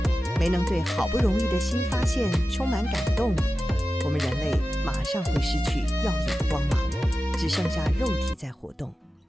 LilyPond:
<<
  \new Staff \with { instrumentName = "Violin section" } { \time 4/4 \key c \phrygian \tempo 4 = 144 c''8 bes'4. ees''4 c''4 | des''8 ees''4.~ ees''16 f''8 g''16 ees''8 r8 | des''8 c''4. ees''4 c''4 | des''8 f''4. ees''4 des''4 |
c''8 bes'4. ees''4 c''4 | }
  \new Staff \with { instrumentName = "808-style bass" } { \clef bass \time 4/4 \key c \phrygian c,8 c16 c,4 g,8 c,8 c,4~ c,16 | g,16 c,16 c,16 c,8 c16 c,4.~ c,16 c,16 c,8 | f,,8 ees,,16 f,4. g,,16 f,16 aes,,8. g,,16 aes,,16 | r8 bes,,16 bes,,8. bes,,4.~ bes,,16 bes,,16 bes,,8 |
c,8 c16 c,4 g,8 c,8 c,4~ c,16 | }
  \new DrumStaff \with { instrumentName = "Drums" } \drummode { \time 4/4 <hh bd>8 hh16 bd16 hh8 <hh ss>8 <hc hh>16 ss8 bd16 r16 hh8 hh16 | hh8 hh16 bd16 hh8 <hc hh bd ss>8 hh4 hc16 <hh bd>16 <hh ss>8 | <hh bd>8 hh16 bd16 hh8 <hh ss>8 <hc hh>16 ss8 bd16 r16 hh8 hh16 | hh8 hh16 bd16 hh8 <hc hh bd>8 hh4 hc16 <hh bd>16 <hh ss>8 |
<hh bd>8 hh16 bd16 hh8 <hh ss>8 <hc hh>16 ss8 bd16 r16 hh8 hh16 | }
>>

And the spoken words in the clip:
没能对好不容易的新发现充满感动。我们人类马上会失去耀眼光芒，只剩下肉体在活动，